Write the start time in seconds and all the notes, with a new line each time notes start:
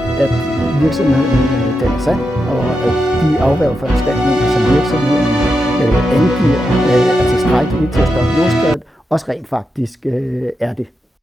Already playing: B3 E4 F#4 E5
0.05 E1 E2 G3 B3, taiko mid
0.31 E1 E2 F#3 G3, taiko mid
0.56 E1 E2 G3 B3
0.81 E1 E2 G3 A3 B3 C#4 C#5
1.07 E1 E2 F#3 G3
1.33 E1 E2 G3 B3, taiko
1.58 E1 E2 G3 B3
1.83 E1 E2 G3 B3 B4, taiko
2.09 E1 E2 G3 B3, taiko mid
2.35 E1 E2 F#3 G3, taiko mid
2.60 E1 E2 G3 B3 D4 F#4 F#5
2.86 E1 E2 G3 B3
3.12 E1 E2 F#3 G3
3.38 E1 E2 G3 B3, taiko
3.63 E1 E2 G3 B3
3.88 B1 B2 F#3 B3 D4 F#4 F#5, taiko
4.14 B1 B2 F#3 B3, taiko mid
4.40 B1 B2 D3 F#3, taiko mid
4.65 B1 B2 F#3 B3
4.90 B1 B2 F#3 B3 D4 D5
5.16 B1 B2 D3 F#3
5.41 B1 B2 F#3 B3, taiko
5.66 B1 B2 F#3 B3
5.91 B1 B2 F#3 B3 B4, taiko
6.17 B1 B2 F#3 B3, taiko mid
6.42 B1 B2 D3 F#3, taiko mid
6.68 B1 B2 F#3 B3 D4 F#4 F#5
6.94 B1 B2 F#3 B3
7.19 B1 B2 D3 F#3, taiko low-mid
7.45 B1 B2 F#3 B3, taiko high
7.70 B1 B2 F#3 B3, taiko low
7.95 E1 E2 G3 B3 E4 E5, taiko
8.20 E1 E2 G3 B3, taiko mid
8.45 E1 E2 F#3 G3, taiko mid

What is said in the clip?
at virksomheden øh, taler sandt, og at de afværgeforanstaltninger, som virksomheden øh, angiver, øh, er tilstrækkelige til at stoppe jordskredet, også rent faktisk øh, er det.